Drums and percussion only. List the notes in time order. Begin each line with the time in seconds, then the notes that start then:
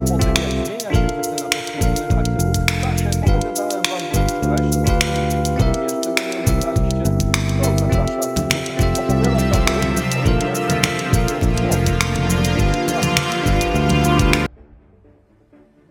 0.06 cabasa
0.21 kick, closed hi-hat, cabasa
0.36 finger snap, cabasa
0.51 closed hi-hat
0.65 cabasa
0.80 closed hi-hat, cabasa
0.94 kick, cabasa
1.09 closed hi-hat
1.23 cabasa
1.38 closed hi-hat, cabasa
1.52 finger snap, cabasa
1.67 closed hi-hat
1.81 kick, cabasa
1.96 closed hi-hat, cabasa
2.10 kick, cabasa
2.25 closed hi-hat
2.40 cabasa
2.54 kick, closed hi-hat, cabasa
2.68 finger snap, cabasa
2.83 closed hi-hat
2.98 cabasa
3.12 closed hi-hat, cabasa
3.27 kick, cabasa
3.41 closed hi-hat
3.56 cabasa
3.70 closed hi-hat, cabasa
3.85 finger snap, cabasa
4.00 closed hi-hat
4.14 kick, cabasa
4.29 closed hi-hat, cabasa
4.43 cabasa
4.58 closed hi-hat
4.72 cabasa
4.87 kick, closed hi-hat, cabasa
5.01 finger snap, cabasa
5.16 closed hi-hat
5.30 cabasa
5.45 closed hi-hat, cabasa
5.59 kick, cabasa
5.74 closed hi-hat
5.89 cabasa
6.03 closed hi-hat, cabasa
6.17 finger snap, cabasa
6.32 closed hi-hat
6.47 kick, cabasa
6.61 closed hi-hat, cabasa
6.76 kick, cabasa
6.91 closed hi-hat
7.05 cabasa
7.20 kick, closed hi-hat, cabasa
7.34 finger snap, cabasa
7.49 closed hi-hat
7.63 cabasa
7.78 closed hi-hat, cabasa
7.92 kick, cabasa
8.08 closed hi-hat
8.22 cabasa
8.36 closed hi-hat, muted conga, high conga, low conga, cabasa
8.50 finger snap, low conga, cabasa
8.66 closed hi-hat
8.79 kick, muted conga, cabasa
8.95 closed hi-hat, cabasa
9.10 cabasa
9.24 closed hi-hat, high conga
9.38 muted conga, cabasa
9.53 kick, closed hi-hat, cabasa
9.67 finger snap, cabasa
9.82 closed hi-hat, muted conga, low conga
9.97 high conga, cabasa
10.12 closed hi-hat, cabasa
10.26 kick, cabasa
10.41 closed hi-hat, muted conga
10.55 cabasa
10.69 closed hi-hat, high conga, low conga, cabasa
10.83 finger snap, muted conga, low conga, cabasa
10.99 closed hi-hat
11.13 kick, cabasa
11.28 closed hi-hat, cabasa
11.41 kick, muted conga, cabasa
11.57 closed hi-hat, high conga
11.72 cabasa
11.86 kick, closed hi-hat, muted conga, cabasa
12.01 finger snap, cabasa
12.15 closed hi-hat, low conga
12.30 high conga, cabasa
12.44 closed hi-hat, muted conga, cabasa
12.59 kick, cabasa
12.74 closed hi-hat
12.88 muted conga, cabasa
13.02 closed hi-hat, high conga, low conga, cabasa
13.17 finger snap, low conga, cabasa
13.32 closed hi-hat
13.46 kick, muted conga, cabasa
13.61 closed hi-hat, cabasa
13.75 cabasa
13.89 closed hi-hat, muted conga, high conga
14.04 cabasa
14.19 kick, closed hi-hat, cabasa
14.33 finger snap, cabasa